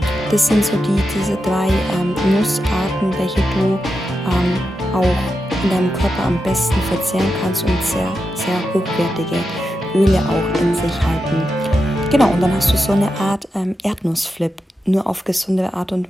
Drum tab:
CC |-------|-------|-------|-------|
RD |-------|-------|-------|-------|
HH |xxxxxxx|xxxxxxx|xxxxxxx|xxxxxxx|
SD |-oo----|--o----|--ooo-o|--o-o--|
BD |o---o--|o---o--|o---o--|o---o--|

CC |-------|-------|x------|-------|
RD |-------|-------|-xxxxxx|xxxxxxx|
HH |xxxxxxx|-------|-------|-------|
SD |--o---o|-------|-oo-oo-|-oo---o|
BD |o---o--|-------|o---o--|o---o--|